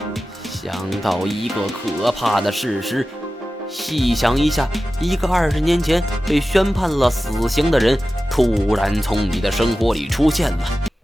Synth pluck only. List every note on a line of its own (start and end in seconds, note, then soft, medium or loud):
0.04 0.89 G#3 medium
0.04 0.90 D#4 medium
0.04 0.90 F4 medium
0.04 0.91 G4 medium
0.09 0.91 C5 medium
0.91 1.18 G#3 loud
0.91 1.19 D#4 medium
0.91 1.19 F4 medium
0.91 1.19 G4 medium
0.91 1.19 C5 loud
1.20 1.30 G#3 medium
1.20 1.30 D#4 medium
1.20 1.31 F4 medium
1.20 1.31 G4 medium
1.20 1.31 C5 medium
1.57 1.66 G#3 medium
1.57 1.67 D#4 medium
1.57 1.67 F4 medium
1.57 1.68 G4 medium
1.57 1.68 C5 medium
1.68 1.95 G#3 medium
1.68 1.95 D#4 medium
1.68 1.95 F4 medium
1.68 1.95 G4 medium
1.68 1.96 C5 loud
1.96 2.07 G#3 medium
1.96 2.07 D#4 medium
1.96 2.07 F4 medium
1.96 2.07 G4 medium
1.96 2.08 C5 medium
2.34 2.43 G#3 medium
2.34 2.43 D#4 medium
2.34 2.44 F4 medium
2.34 2.44 G4 medium
2.38 2.45 C5 medium
2.44 2.71 G#3 loud
2.44 2.71 D#4 medium
2.44 2.72 F4 medium
2.44 2.72 G4 medium
2.44 2.72 C5 loud
2.73 2.81 G#3 medium
2.73 2.82 D#4 medium
2.73 2.82 F4 medium
2.73 2.82 G4 medium
2.73 2.82 C5 medium
2.82 3.09 G#3 loud
2.82 3.10 D#4 medium
2.82 3.10 F4 medium
2.82 3.10 G4 medium
2.82 3.10 C5 loud
3.11 3.19 G#3 medium
3.11 3.20 D#4 medium
3.11 3.20 F4 medium
3.11 3.20 G4 medium
3.11 3.21 C5 medium
3.21 3.39 G#3 loud
3.21 3.39 D#4 medium
3.21 3.39 F4 medium
3.21 3.40 G4 medium
3.21 3.40 C5 loud
3.40 3.58 G#3 loud
3.40 3.58 D#4 medium
3.40 3.58 F4 medium
3.40 3.59 G4 loud
3.40 3.59 C5 loud
3.59 3.77 G#3 loud
3.59 3.77 D#4 loud
3.59 3.77 F4 medium
3.59 3.78 G4 medium
3.59 3.78 C5 loud
3.78 3.96 G#3 loud
3.78 3.96 D#4 loud
3.78 3.97 F4 loud
3.78 3.97 G4 loud
3.78 3.97 C5 loud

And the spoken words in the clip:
想到一个可怕的事实，细想一下，一个二十年前被宣判了死刑的人，突然从你的生活里出现了，